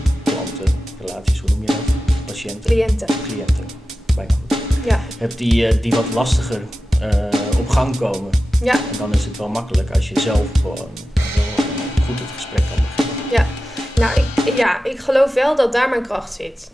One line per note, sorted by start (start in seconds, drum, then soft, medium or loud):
0.06 kick medium
0.06 closed hi-hat medium
0.26 snare medium
0.26 closed hi-hat medium
0.47 closed hi-hat medium
0.67 kick medium
0.67 closed hi-hat medium
0.87 closed hi-hat soft
1.08 closed hi-hat medium
1.27 kick loud
1.27 closed hi-hat medium
1.48 kick medium
1.48 closed hi-hat medium
1.68 snare medium
1.68 closed hi-hat medium
1.88 kick medium
1.88 closed hi-hat medium
2.08 kick loud
2.08 snare soft
2.08 closed hi-hat medium
2.28 closed hi-hat soft
2.49 closed hi-hat medium
2.68 kick loud
2.68 closed hi-hat medium
2.89 kick medium
2.89 closed hi-hat medium
3.08 snare medium
3.08 closed hi-hat medium
3.29 closed hi-hat medium
3.48 kick loud
3.48 closed hi-hat medium
3.69 closed hi-hat soft
3.90 closed hi-hat medium
4.09 kick medium
4.09 closed hi-hat medium
4.30 kick medium
4.30 closed hi-hat medium
4.50 snare medium
4.50 closed hi-hat medium
4.71 kick medium
4.71 closed hi-hat medium
4.90 kick loud
4.90 closed hi-hat medium
5.11 closed hi-hat medium
5.31 closed hi-hat medium
5.51 kick medium
5.51 closed hi-hat medium
5.71 kick medium
5.71 closed hi-hat medium
5.91 snare medium
5.91 closed hi-hat medium
6.12 closed hi-hat medium
6.32 kick loud
6.32 closed hi-hat medium
6.52 closed hi-hat soft
6.72 closed hi-hat medium
6.92 kick loud
6.92 closed hi-hat medium
7.12 kick medium
7.12 closed hi-hat medium
7.32 snare medium
7.32 closed hi-hat medium
7.52 kick medium
7.52 closed hi-hat medium
7.73 kick loud
7.73 snare soft
7.73 closed hi-hat medium
7.94 closed hi-hat medium
8.14 closed hi-hat medium
8.33 kick loud
8.33 closed hi-hat medium
8.53 kick medium
8.53 closed hi-hat medium
8.73 snare medium
8.73 closed hi-hat medium
8.94 closed hi-hat medium
9.14 kick loud
9.14 snare soft
9.14 closed hi-hat medium
9.34 closed hi-hat medium
9.55 closed hi-hat medium
9.74 kick loud
9.74 closed hi-hat medium
9.95 kick medium
9.95 closed hi-hat medium
10.16 snare medium
10.16 closed hi-hat medium
10.35 kick medium
10.35 closed hi-hat medium
10.55 kick loud
10.55 closed hi-hat medium
10.77 closed hi-hat medium
10.97 closed hi-hat medium
11.17 kick loud
11.17 crash loud
11.37 kick medium
11.37 ride medium
11.57 snare loud
11.57 ride medium
11.78 snare soft
11.78 ride medium
11.97 kick loud
11.97 ride loud
12.18 ride medium
12.38 ride medium
12.58 kick loud
12.58 ride loud
12.78 kick medium
12.78 ride medium
12.98 snare loud
12.98 ride loud
13.18 ride medium
13.37 kick loud
13.37 ride loud
13.57 ride medium
13.77 snare soft
13.77 ride medium
13.97 kick loud
13.97 crash loud
14.16 kick medium
14.16 ride medium
14.37 snare loud
14.37 ride loud
14.57 snare soft
14.57 ride medium